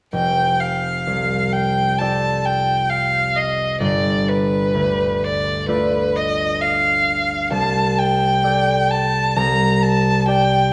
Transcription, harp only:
0, 0, Header, 1, 2, 480
1, 0, Start_track
1, 0, Tempo, 928793
1, 62, Time_signature, 4, 2, 24, 8
1, 2942, Tempo, 916031
1, 5581, End_track
2, 0, Start_track
2, 0, Title_t, "Harp"
2, 0, Program_c, 0, 46
2, 65, Note_on_c, 0, 29, 33
2, 554, Note_on_c, 0, 36, 25
2, 1032, Note_on_c, 0, 60, 26
2, 1034, Note_on_c, 0, 65, 26
2, 1038, Note_on_c, 0, 69, 27
2, 1039, Note_on_c, 0, 74, 29
2, 1964, Note_on_c, 0, 31, 35
2, 1992, Note_off_c, 0, 29, 0
2, 1994, Note_off_c, 0, 60, 0
2, 1995, Note_off_c, 0, 36, 0
2, 2451, Note_on_c, 0, 38, 28
2, 2932, Note_off_c, 0, 69, 0
2, 2933, Note_off_c, 0, 65, 0
2, 2934, Note_on_c, 0, 57, 27
2, 2935, Note_off_c, 0, 74, 0
2, 2938, Note_on_c, 0, 65, 29
2, 2940, Note_on_c, 0, 69, 29
2, 2941, Note_on_c, 0, 74, 31
2, 3892, Note_on_c, 0, 36, 37
2, 3912, Note_off_c, 0, 31, 0
2, 3913, Note_off_c, 0, 38, 0
2, 3915, Note_off_c, 0, 65, 0
2, 4375, Note_off_c, 0, 69, 0
2, 4375, Note_off_c, 0, 74, 0
2, 4380, Note_on_c, 0, 69, 30
2, 4383, Note_on_c, 0, 74, 32
2, 4859, Note_off_c, 0, 36, 0
2, 4865, Note_on_c, 0, 36, 39
2, 4882, Note_off_c, 0, 57, 0
2, 4886, Note_off_c, 0, 69, 0
2, 5340, Note_off_c, 0, 74, 0
2, 5344, Note_on_c, 0, 67, 31
2, 5348, Note_on_c, 0, 74, 33
2, 5581, Note_off_c, 0, 36, 0
2, 5581, Note_off_c, 0, 67, 0
2, 5581, Note_off_c, 0, 74, 0
2, 5581, End_track
0, 0, End_of_file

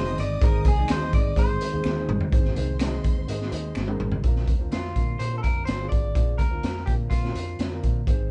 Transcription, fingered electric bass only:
0, 0, Header, 1, 3, 480
1, 0, Start_track
1, 0, Tempo, 478469
1, 421, Time_signature, 4, 2, 24, 8
1, 8329, End_track
2, 0, Start_track
2, 0, Title_t, "Fingered electric bass"
2, 0, Program_c, 0, 33
2, 0, Note_on_c, 0, 29, 94
2, 148, Note_off_c, 0, 29, 0
2, 185, Note_on_c, 0, 31, 99
2, 388, Note_off_c, 0, 31, 0
2, 419, Note_on_c, 0, 32, 108
2, 624, Note_off_c, 0, 32, 0
2, 653, Note_on_c, 0, 36, 88
2, 860, Note_off_c, 0, 36, 0
2, 904, Note_on_c, 0, 39, 89
2, 1106, Note_off_c, 0, 39, 0
2, 1138, Note_on_c, 0, 44, 100
2, 1342, Note_off_c, 0, 44, 0
2, 1367, Note_on_c, 0, 44, 95
2, 1575, Note_off_c, 0, 44, 0
2, 1743, Note_on_c, 0, 39, 92
2, 1842, Note_off_c, 0, 39, 0
2, 1859, Note_on_c, 0, 39, 94
2, 2062, Note_off_c, 0, 39, 0
2, 2099, Note_on_c, 0, 31, 94
2, 2199, Note_off_c, 0, 31, 0
2, 2332, Note_on_c, 0, 32, 104
2, 2537, Note_off_c, 0, 32, 0
2, 2578, Note_on_c, 0, 36, 90
2, 2985, Note_off_c, 0, 36, 0
2, 3055, Note_on_c, 0, 39, 80
2, 3259, Note_off_c, 0, 39, 0
2, 3294, Note_on_c, 0, 44, 100
2, 3498, Note_off_c, 0, 44, 0
2, 3528, Note_on_c, 0, 39, 89
2, 3735, Note_off_c, 0, 39, 0
2, 3771, Note_on_c, 0, 31, 86
2, 3977, Note_off_c, 0, 31, 0
2, 4014, Note_on_c, 0, 32, 84
2, 4218, Note_off_c, 0, 32, 0
2, 4252, Note_on_c, 0, 34, 92
2, 4488, Note_off_c, 0, 34, 0
2, 4488, Note_on_c, 0, 38, 76
2, 4695, Note_off_c, 0, 38, 0
2, 4731, Note_on_c, 0, 41, 75
2, 4937, Note_off_c, 0, 41, 0
2, 4978, Note_on_c, 0, 46, 81
2, 5182, Note_off_c, 0, 46, 0
2, 5213, Note_on_c, 0, 46, 81
2, 5419, Note_off_c, 0, 46, 0
2, 5456, Note_on_c, 0, 41, 75
2, 5661, Note_off_c, 0, 41, 0
2, 5696, Note_on_c, 0, 31, 74
2, 5901, Note_off_c, 0, 31, 0
2, 5939, Note_on_c, 0, 32, 81
2, 6171, Note_off_c, 0, 32, 0
2, 6171, Note_on_c, 0, 34, 94
2, 6379, Note_off_c, 0, 34, 0
2, 6409, Note_on_c, 0, 38, 71
2, 6618, Note_off_c, 0, 38, 0
2, 6657, Note_on_c, 0, 41, 82
2, 6863, Note_off_c, 0, 41, 0
2, 6897, Note_on_c, 0, 46, 84
2, 7104, Note_off_c, 0, 46, 0
2, 7131, Note_on_c, 0, 46, 97
2, 7340, Note_off_c, 0, 46, 0
2, 7377, Note_on_c, 0, 41, 83
2, 7584, Note_off_c, 0, 41, 0
2, 7615, Note_on_c, 0, 41, 80
2, 7823, Note_off_c, 0, 41, 0
2, 7862, Note_on_c, 0, 46, 82
2, 8067, Note_off_c, 0, 46, 0
2, 8098, Note_on_c, 0, 32, 100
2, 8305, Note_off_c, 0, 32, 0
2, 8329, End_track
3, 0, Start_track
3, 0, Title_t, "Muted fingered electric bass strokes"
3, 1620, Note_on_c, 9, 29, 49
3, 1720, Note_off_c, 9, 29, 0
3, 8329, End_track
0, 0, End_of_file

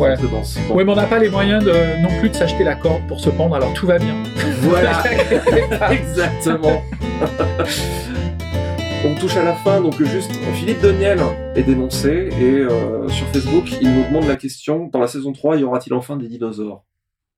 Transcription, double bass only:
0, 0, Header, 1, 2, 480
1, 0, Start_track
1, 0, Key_signature, 0, "minor"
1, 0, Tempo, 379027
1, 1193, Time_signature, 4, 2, 24, 8
1, 18168, End_track
2, 0, Start_track
2, 0, Title_t, "Double bass"
2, 0, Program_c, 0, 43
2, 60, Note_on_c, 0, 38, 45
2, 224, Note_off_c, 0, 38, 0
2, 240, Note_on_c, 0, 35, 91
2, 702, Note_off_c, 0, 35, 0
2, 715, Note_on_c, 0, 32, 93
2, 1179, Note_off_c, 0, 32, 0
2, 1188, Note_on_c, 0, 33, 77
2, 1655, Note_off_c, 0, 33, 0
2, 1681, Note_on_c, 0, 35, 83
2, 2141, Note_off_c, 0, 35, 0
2, 2161, Note_on_c, 0, 36, 82
2, 2621, Note_off_c, 0, 36, 0
2, 2631, Note_on_c, 0, 37, 82
2, 3096, Note_off_c, 0, 37, 0
2, 3114, Note_on_c, 0, 38, 86
2, 3577, Note_off_c, 0, 38, 0
2, 3601, Note_on_c, 0, 40, 83
2, 4061, Note_off_c, 0, 40, 0
2, 4073, Note_on_c, 0, 41, 79
2, 4536, Note_off_c, 0, 41, 0
2, 4552, Note_on_c, 0, 38, 78
2, 5009, Note_off_c, 0, 38, 0
2, 5016, Note_on_c, 0, 45, 82
2, 5488, Note_off_c, 0, 45, 0
2, 5506, Note_on_c, 0, 43, 90
2, 5973, Note_off_c, 0, 43, 0
2, 5987, Note_on_c, 0, 40, 85
2, 6453, Note_off_c, 0, 40, 0
2, 6470, Note_on_c, 0, 38, 82
2, 6934, Note_off_c, 0, 38, 0
2, 6947, Note_on_c, 0, 36, 87
2, 7413, Note_off_c, 0, 36, 0
2, 7430, Note_on_c, 0, 35, 84
2, 7891, Note_off_c, 0, 35, 0
2, 7899, Note_on_c, 0, 33, 76
2, 8369, Note_off_c, 0, 33, 0
2, 8395, Note_on_c, 0, 36, 78
2, 8850, Note_off_c, 0, 36, 0
2, 8858, Note_on_c, 0, 38, 85
2, 9329, Note_off_c, 0, 38, 0
2, 9348, Note_on_c, 0, 41, 81
2, 9630, Note_off_c, 0, 41, 0
2, 9657, Note_on_c, 0, 41, 39
2, 9820, Note_off_c, 0, 41, 0
2, 9831, Note_on_c, 0, 36, 77
2, 10296, Note_off_c, 0, 36, 0
2, 10309, Note_on_c, 0, 40, 83
2, 10768, Note_off_c, 0, 40, 0
2, 10776, Note_on_c, 0, 41, 85
2, 11249, Note_off_c, 0, 41, 0
2, 11268, Note_on_c, 0, 43, 87
2, 11735, Note_off_c, 0, 43, 0
2, 11752, Note_on_c, 0, 45, 78
2, 12217, Note_off_c, 0, 45, 0
2, 12227, Note_on_c, 0, 47, 82
2, 12695, Note_off_c, 0, 47, 0
2, 12718, Note_on_c, 0, 45, 85
2, 13181, Note_off_c, 0, 45, 0
2, 13193, Note_on_c, 0, 43, 83
2, 13659, Note_off_c, 0, 43, 0
2, 13683, Note_on_c, 0, 40, 87
2, 14144, Note_off_c, 0, 40, 0
2, 14164, Note_on_c, 0, 38, 83
2, 14625, Note_off_c, 0, 38, 0
2, 14638, Note_on_c, 0, 36, 85
2, 15102, Note_off_c, 0, 36, 0
2, 15110, Note_on_c, 0, 35, 87
2, 15578, Note_off_c, 0, 35, 0
2, 15592, Note_on_c, 0, 33, 79
2, 16056, Note_off_c, 0, 33, 0
2, 16064, Note_on_c, 0, 31, 77
2, 16535, Note_off_c, 0, 31, 0
2, 16551, Note_on_c, 0, 28, 83
2, 16834, Note_off_c, 0, 28, 0
2, 16856, Note_on_c, 0, 28, 41
2, 17021, Note_off_c, 0, 28, 0
2, 17037, Note_on_c, 0, 32, 80
2, 17317, Note_off_c, 0, 32, 0
2, 17342, Note_on_c, 0, 32, 38
2, 17505, Note_off_c, 0, 32, 0
2, 17522, Note_on_c, 0, 35, 81
2, 17984, Note_off_c, 0, 35, 0
2, 18000, Note_on_c, 0, 38, 80
2, 18168, Note_off_c, 0, 38, 0
2, 18168, End_track
0, 0, End_of_file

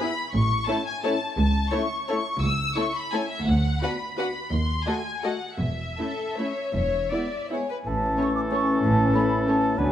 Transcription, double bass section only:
0, 0, Header, 1, 2, 480
1, 0, Start_track
1, 0, Key_signature, 3, "major"
1, 0, Tempo, 346420
1, 478, Time_signature, 3, 2, 24, 8
1, 6732, Tempo, 374766
1, 10572, Tempo, 319659
1, 13663, End_track
2, 0, Start_track
2, 0, Title_t, "Double bass section"
2, 0, Program_c, 0, 48
2, 479, Note_on_c, 0, 33, 71
2, 852, Note_off_c, 0, 33, 0
2, 1900, Note_on_c, 0, 37, 68
2, 2279, Note_off_c, 0, 37, 0
2, 3351, Note_on_c, 0, 37, 71
2, 3723, Note_off_c, 0, 37, 0
2, 4799, Note_on_c, 0, 38, 68
2, 5177, Note_off_c, 0, 38, 0
2, 6261, Note_on_c, 0, 39, 56
2, 6630, Note_off_c, 0, 39, 0
2, 7698, Note_on_c, 0, 28, 48
2, 8069, Note_off_c, 0, 28, 0
2, 9153, Note_on_c, 0, 28, 51
2, 9527, Note_off_c, 0, 28, 0
2, 10587, Note_on_c, 0, 33, 50
2, 10983, Note_off_c, 0, 33, 0
2, 12035, Note_on_c, 0, 33, 50
2, 12424, Note_off_c, 0, 33, 0
2, 13462, Note_on_c, 0, 38, 52
2, 13663, Note_off_c, 0, 38, 0
2, 13663, End_track
0, 0, End_of_file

